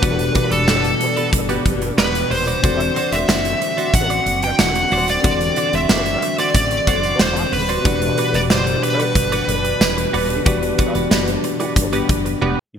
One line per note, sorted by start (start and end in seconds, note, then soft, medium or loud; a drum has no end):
0.00 0.27 E1 loud
0.00 2.60 B2 medium
0.00 2.59 B2 medium
0.00 0.96 E3 medium
0.00 2.60 G3 medium
0.00 2.60 D4 medium
0.00 2.59 D4 medium
0.00 0.19 F#4 medium
0.00 2.59 F#4 medium
0.00 2.60 G4 medium
0.00 0.52 B4 loud
0.00 0.18 B4 medium
0.00 0.17 D5 loud
0.00 2.60 D5 medium
0.00 kick loud
0.00 closed hi-hat medium
0.19 muted clean electric guitar stroke soft
0.19 closed hi-hat medium
0.35 0.48 F#4 medium
0.35 0.48 B4 medium
0.35 0.48 D5 medium
0.35 kick loud
0.35 closed hi-hat medium
0.51 0.68 E1 medium
0.51 0.65 F#4 medium
0.51 0.67 A4 medium
0.51 0.65 B4 medium
0.51 0.64 D5 medium
0.51 closed hi-hat medium
0.68 0.92 F#1 medium
0.68 0.84 F#4 medium
0.68 1.29 A4 medium
0.68 0.84 B4 medium
0.68 0.83 D5 loud
0.68 snare loud
0.68 tambourine medium
0.84 muted clean electric guitar stroke soft
0.84 closed hi-hat soft
1.00 muted clean electric guitar stroke soft
1.00 closed hi-hat medium
1.17 1.30 F#4 medium
1.17 1.30 B4 medium
1.17 1.29 D5 medium
1.17 closed hi-hat medium
1.33 1.57 G1 medium
1.33 muted clean electric guitar stroke soft
1.33 kick medium
1.33 closed hi-hat loud
1.49 1.63 B3 medium
1.49 1.64 F#4 medium
1.49 1.63 G4 medium
1.49 1.63 B4 medium
1.49 1.65 B4 medium
1.49 1.65 D5 medium
1.49 closed hi-hat medium
1.65 1.90 F#1 medium
1.65 muted clean electric guitar stroke soft
1.65 kick medium
1.65 closed hi-hat medium
1.82 muted clean electric guitar stroke soft
1.82 closed hi-hat medium
1.98 2.22 E1 medium
1.98 2.26 B3 loud
1.98 2.14 F#4 medium
1.98 2.26 G4 medium
1.98 2.26 B4 loud
1.98 2.14 B4 loud
1.98 2.29 B4 medium
1.98 2.13 D5 loud
1.98 snare loud
1.98 tambourine medium
2.15 muted clean electric guitar stroke soft
2.15 closed hi-hat medium
2.30 2.55 D#1 medium
2.30 3.15 C5 loud
2.30 muted clean electric guitar stroke soft
2.30 open hi-hat medium
2.47 2.60 F#4 soft
2.47 2.60 B4 medium
2.47 2.60 D5 medium
2.47 closed hi-hat medium
2.62 2.88 E1 loud
2.62 7.81 D3 medium
2.62 3.57 E3 medium
2.62 5.20 C4 medium
2.62 7.81 C4 medium
2.62 5.20 D4 medium
2.62 7.81 F#4 medium
2.62 5.20 F#4 medium
2.62 2.80 F#4 medium
2.62 5.20 A4 medium
2.62 2.80 C5 medium
2.62 5.21 D5 medium
2.62 2.79 D5 medium
2.62 kick loud
2.62 closed hi-hat medium
2.80 muted clean electric guitar stroke soft
2.80 closed hi-hat medium
2.96 3.09 F#4 medium
2.96 3.09 C5 medium
2.96 3.09 D5 medium
2.96 closed hi-hat medium
3.12 3.24 E1 medium
3.12 3.26 F#4 soft
3.12 3.25 C5 medium
3.12 3.25 D5 medium
3.12 3.96 E5 loud
3.12 closed hi-hat medium
3.29 3.53 F#1 loud
3.29 3.45 F#4 medium
3.29 3.45 C5 medium
3.29 3.44 D5 loud
3.29 snare loud
3.29 tambourine medium
3.45 muted clean electric guitar stroke soft
3.45 closed hi-hat medium
3.61 muted clean electric guitar stroke soft
3.61 closed hi-hat medium
3.77 3.91 F#4 medium
3.77 3.91 C5 medium
3.77 3.90 D5 medium
3.77 closed hi-hat soft
3.94 4.18 A1 loud
3.94 4.43 F#5 loud
3.94 muted clean electric guitar stroke soft
3.94 kick loud
3.94 closed hi-hat loud
4.10 4.26 F#4 medium
4.10 4.26 C5 medium
4.10 4.26 D5 medium
4.10 closed hi-hat medium
4.26 4.51 F#1 medium
4.26 muted clean electric guitar stroke soft
4.26 closed hi-hat medium
4.42 4.60 G5 loud
4.42 muted clean electric guitar stroke soft
4.42 closed hi-hat medium
4.59 4.84 E1 medium
4.59 5.08 F#5 loud
4.59 snare loud
4.59 tambourine medium
4.75 muted clean electric guitar stroke soft
4.75 closed hi-hat medium
4.92 5.16 D#1 medium
4.92 5.08 F#4 medium
4.92 5.08 C5 medium
4.92 5.07 D5 medium
4.92 open hi-hat medium
5.08 5.75 D5 loud
5.08 muted clean electric guitar stroke soft
5.08 closed hi-hat medium
5.23 5.49 E1 loud
5.23 6.18 E3 medium
5.23 7.80 C4 medium
5.23 7.81 D4 medium
5.23 7.81 F#4 medium
5.23 5.40 F#4 loud
5.23 7.81 A4 medium
5.23 5.40 C5 loud
5.23 7.81 D5 medium
5.23 5.40 D5 loud
5.23 kick loud
5.23 closed hi-hat medium
5.41 muted clean electric guitar stroke medium
5.41 closed hi-hat medium
5.56 5.70 F#4 medium
5.56 5.70 C5 medium
5.56 5.70 D5 medium
5.56 closed hi-hat medium
5.73 5.86 E1 loud
5.73 5.87 F#4 soft
5.73 5.86 C5 medium
5.73 5.86 D5 medium
5.73 6.35 E5 loud
5.73 closed hi-hat medium
5.89 6.14 F#1 loud
5.89 6.06 F#4 medium
5.89 6.05 C5 medium
5.89 6.05 D5 medium
5.89 snare loud
5.89 tambourine medium
6.06 muted clean electric guitar stroke medium
6.06 closed hi-hat medium
6.22 muted clean electric guitar stroke medium
6.22 closed hi-hat medium
6.38 6.52 F#4 medium
6.38 6.51 C5 medium
6.38 6.51 D5 medium
6.38 6.55 D5 medium
6.38 closed hi-hat medium
6.54 6.79 A1 loud
6.54 7.23 D5 loud
6.54 muted clean electric guitar stroke soft
6.54 kick medium
6.54 closed hi-hat loud
6.71 muted clean electric guitar stroke soft
6.71 closed hi-hat medium
6.87 7.12 F#1 loud
6.87 7.04 F#4 medium
6.87 7.03 C5 medium
6.87 7.03 D5 medium
6.87 kick medium
6.87 closed hi-hat medium
7.03 7.17 F#4 medium
7.03 7.17 C5 medium
7.03 7.17 D5 medium
7.03 closed hi-hat medium
7.19 7.44 E1 loud
7.19 7.36 F#4 medium
7.19 7.36 C5 loud
7.19 7.53 C5 loud
7.19 7.35 D5 loud
7.19 snare loud
7.19 tambourine medium
7.37 muted clean electric guitar stroke soft
7.37 closed hi-hat medium
7.52 7.77 D#1 loud
7.52 8.37 B4 loud
7.52 muted clean electric guitar stroke soft
7.52 open hi-hat medium
7.69 7.82 F#4 medium
7.69 7.82 C5 medium
7.69 7.82 D5 medium
7.69 closed hi-hat medium
7.84 8.10 E1 loud
7.84 10.41 B2 medium
7.84 12.60 B2 medium
7.84 8.79 E3 medium
7.84 12.60 G3 medium
7.84 10.42 D4 medium
7.84 12.60 D4 medium
7.84 10.42 F#4 medium
7.84 8.01 F#4 medium
7.84 10.42 G4 medium
7.84 8.01 B4 medium
7.84 10.42 D5 medium
7.84 8.00 D5 medium
7.84 kick loud
7.84 closed hi-hat medium
8.01 muted clean electric guitar stroke medium
8.01 closed hi-hat medium
8.18 8.31 F#4 medium
8.18 8.31 B4 medium
8.18 8.31 D5 medium
8.18 closed hi-hat medium
8.34 8.50 E1 loud
8.34 8.47 F#4 medium
8.34 8.47 B4 medium
8.34 8.47 D5 medium
8.34 8.40 D5 medium
8.34 closed hi-hat medium
8.50 8.75 F#1 medium
8.50 8.67 F#4 medium
8.50 8.66 B4 medium
8.50 8.83 C5 medium
8.50 8.66 D5 loud
8.50 snare loud
8.50 tambourine medium
8.67 muted clean electric guitar stroke soft
8.67 closed hi-hat medium
8.83 12.38 B4 medium
8.83 muted clean electric guitar stroke soft
8.83 closed hi-hat medium
8.99 9.13 F#4 medium
8.99 9.12 B4 medium
8.99 9.12 D5 medium
8.99 closed hi-hat medium
9.15 9.40 G1 loud
9.15 muted clean electric guitar stroke medium
9.15 kick medium
9.15 closed hi-hat loud
9.32 9.47 F#4 medium
9.32 9.47 B4 medium
9.32 9.48 D5 medium
9.32 closed hi-hat medium
9.48 9.72 F#1 loud
9.48 muted clean electric guitar stroke soft
9.48 closed hi-hat medium
9.64 muted clean electric guitar stroke soft
9.64 closed hi-hat medium
9.80 10.05 E1 medium
9.80 snare loud
9.80 tambourine medium
9.97 muted clean electric guitar stroke soft
9.97 closed hi-hat medium
10.13 10.38 D#1 loud
10.13 10.30 F#4 medium
10.13 10.29 B4 medium
10.13 10.28 D5 medium
10.13 open hi-hat medium
10.29 muted clean electric guitar stroke medium
10.29 closed hi-hat medium
10.45 10.71 E1 medium
10.45 11.40 E3 medium
10.45 12.60 B3 medium
10.45 12.60 D4 medium
10.45 10.62 F#4 medium
10.45 12.60 F#4 medium
10.45 12.60 G4 medium
10.45 10.62 B4 medium
10.45 10.61 D5 medium
10.45 12.60 D5 medium
10.45 kick loud
10.45 closed hi-hat medium
10.62 muted clean electric guitar stroke soft
10.62 closed hi-hat medium
10.78 10.91 F#4 medium
10.78 10.92 B4 medium
10.78 10.92 D5 medium
10.78 kick loud
10.78 closed hi-hat medium
10.95 11.07 E1 loud
10.95 11.08 F#4 soft
10.95 11.08 B4 medium
10.95 11.08 D5 medium
10.95 closed hi-hat medium
11.11 11.35 F#1 medium
11.11 11.27 F#4 medium
11.11 11.27 B4 medium
11.11 11.26 D5 medium
11.11 snare loud
11.11 tambourine medium
11.27 muted clean electric guitar stroke soft
11.27 closed hi-hat medium
11.44 muted clean electric guitar stroke soft
11.44 closed hi-hat medium
11.60 11.73 F#4 medium
11.60 11.73 B4 medium
11.60 11.73 D5 medium
11.60 closed hi-hat medium
11.76 12.01 G1 loud
11.76 muted clean electric guitar stroke soft
11.76 kick medium
11.76 closed hi-hat loud
11.93 12.07 B3 medium
11.93 12.08 F#4 medium
11.93 12.07 G4 medium
11.93 12.07 B4 medium
11.93 12.08 B4 medium
11.93 12.09 D5 medium
11.93 closed hi-hat medium
12.09 12.34 F#1 medium
12.09 muted clean electric guitar stroke medium
12.09 kick medium
12.09 closed hi-hat medium
12.25 muted clean electric guitar stroke soft
12.25 closed hi-hat soft
12.42 12.54 E1 medium
12.42 12.60 B3 medium
12.42 12.58 F#4 medium
12.42 12.60 G4 medium
12.42 12.60 B4 loud
12.42 12.57 B4 medium
12.42 12.57 D5 medium
12.42 high tom medium